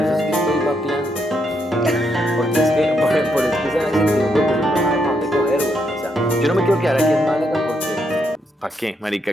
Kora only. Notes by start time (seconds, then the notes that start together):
Already playing: G#2 D#3 A#3 D#4 G#4 D#5
0.19 F5
0.32 F3
0.48 D5
0.60 G#4
0.88 F4 G#4
1.16 D#5
1.31 C4
1.44 F5
1.72 A#2
1.87 A#4
2.14 F3
2.42 G5
2.55 D#3 G#5
2.70 G5
2.83 F5
2.98 D#5
3.10 G4 D5
3.25 D#5
3.38 D5
3.52 A#3 C5
3.65 A#4
3.80 G#4
3.93 G#2 A#4
4.07 G#4
4.20 G4
4.35 D#3 F4
4.48 D#4
4.62 D4
4.75 F3
4.91 D5
5.04 G#4
5.32 F4 G#4
5.60 D#5
5.75 C4
5.88 F5
6.16 A#2
6.31 A#4
6.58 F3
6.87 G5
6.99 D#3
7.14 C5
7.27 G4
7.55 D#4 G4
7.82 D5
7.97 A#3
8.10 D#5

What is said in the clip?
eso es que estoy vapeando. Porque es que, por, por eso es que esa es la incertidumbre porque uno no sabe para dónde coger, weón. O sea, yo no me quiero quedar aquí en Málaga porque, ¿para qué, marica?